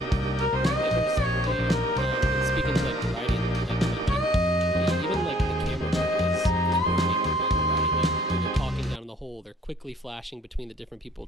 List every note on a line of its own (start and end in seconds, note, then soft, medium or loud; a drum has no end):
0.00 0.46 A#3 loud
0.00 0.47 D4 loud
0.00 0.47 D#4 medium
0.00 0.47 G4 loud
0.12 0.48 C2 loud
0.12 kick loud
0.12 ride medium
0.39 0.56 A#4 loud
0.39 ride medium
0.52 0.76 C2 medium
0.52 0.99 A#3 medium
0.52 0.99 C4 medium
0.52 1.00 D#4 medium
0.52 1.00 G4 loud
0.52 0.65 C5 medium
0.64 1.24 D#5 loud
0.64 snare loud
0.64 ride medium
0.91 1.04 A#1 loud
0.91 ride medium
1.05 1.52 A#3 medium
1.05 1.52 C4 medium
1.05 1.52 D#4 medium
1.05 1.53 G4 medium
1.05 muted fingered electric bass stroke soft
1.17 1.53 A#1 medium
1.17 kick medium
1.17 ride medium
1.24 1.42 C#5 loud
1.44 1.74 C5 medium
1.44 ride medium
1.58 1.82 A#1 medium
1.58 2.05 A#3 medium
1.58 2.05 D4 medium
1.58 2.05 D#4 medium
1.58 2.05 G4 medium
1.70 1.97 A#4 medium
1.70 snare loud
1.70 ride medium
1.96 2.09 C2 medium
1.96 3.00 C5 loud
1.96 ride medium
2.11 2.58 A#3 medium
2.11 2.58 D4 medium
2.11 2.58 D#4 medium
2.11 2.58 G4 medium
2.22 2.59 C2 loud
2.22 kick loud
2.22 ride medium
2.49 ride medium
2.63 2.87 C2 medium
2.63 3.10 A#3 medium
2.63 3.11 D4 medium
2.63 3.11 D#4 medium
2.63 3.11 A#4 loud
2.75 snare loud
2.75 ride medium
3.02 3.15 A#1 medium
3.02 ride medium
3.16 3.63 A#3 medium
3.16 3.63 D4 medium
3.16 3.64 D#4 medium
3.16 3.64 G4 loud
3.16 muted fingered electric bass stroke soft
3.29 3.64 A#1 medium
3.29 kick medium
3.29 ride medium
3.55 ride medium
3.69 3.92 A#1 medium
3.69 4.16 A#3 medium
3.69 4.16 D4 medium
3.69 4.16 D#4 medium
3.69 4.16 G4 loud
3.81 snare loud
3.81 ride medium
4.07 4.20 C2 medium
4.07 4.86 D#5 loud
4.07 kick medium
4.07 ride medium
4.22 4.34 A#3 medium
4.22 4.34 D4 medium
4.22 4.35 D#4 medium
4.22 4.35 G4 medium
4.34 4.70 F2 loud
4.34 kick loud
4.34 ride medium
4.61 ride medium
4.74 4.98 F2 medium
4.74 5.21 G#3 medium
4.74 5.21 C4 medium
4.74 5.22 D#4 medium
4.74 5.22 G4 medium
4.87 5.02 C5 medium
4.87 snare loud
4.87 ride medium
5.03 5.14 A#4 medium
5.14 5.26 D#2 medium
5.14 5.66 G#4 medium
5.14 ride medium
5.27 5.74 G#3 medium
5.27 5.74 C4 medium
5.27 5.75 D#4 medium
5.27 5.75 G5 medium
5.27 muted fingered electric bass stroke soft
5.40 5.75 D#2 medium
5.40 kick medium
5.40 ride medium
5.66 ride medium
5.80 6.04 D#2 medium
5.80 6.27 G#3 medium
5.80 6.27 C4 medium
5.80 6.27 D#4 medium
5.80 6.27 G4 medium
5.92 6.49 D#5 loud
5.92 snare loud
5.92 ride medium
6.19 6.32 F2 medium
6.19 ride medium
6.33 6.80 G#3 medium
6.33 6.80 C4 medium
6.33 6.80 D#4 medium
6.33 6.80 G4 medium
6.45 6.81 F2 loud
6.45 6.72 A#5 loud
6.45 kick loud
6.45 ride medium
6.72 7.24 C6 loud
6.72 ride medium
6.86 7.09 F2 loud
6.86 7.32 G#3 medium
6.86 7.33 C4 medium
6.86 7.33 D#4 medium
6.86 7.33 G4 loud
6.98 snare loud
6.98 ride medium
7.24 7.37 D#2 medium
7.24 8.79 C6 loud
7.24 ride medium
7.39 7.85 G#3 medium
7.39 7.85 C4 medium
7.39 7.86 D#4 medium
7.39 7.86 G4 medium
7.39 muted fingered electric bass stroke soft
7.51 7.86 D#2 loud
7.51 kick medium
7.51 ride medium
7.77 ride medium
7.91 8.14 D#2 medium
7.91 8.38 G#3 loud
7.91 8.38 C4 loud
7.91 8.38 D#4 medium
7.91 8.39 G4 loud
8.03 8.28 A#5 medium
8.03 snare loud
8.03 ride medium
8.30 8.43 F2 medium
8.30 8.55 G#5 medium
8.30 ride medium
8.45 8.57 G#3 medium
8.45 8.57 C4 medium
8.45 8.57 D#4 loud
8.45 8.57 G4 loud
8.56 8.92 C2 loud
8.56 kick loud
8.56 ride medium
8.83 ride medium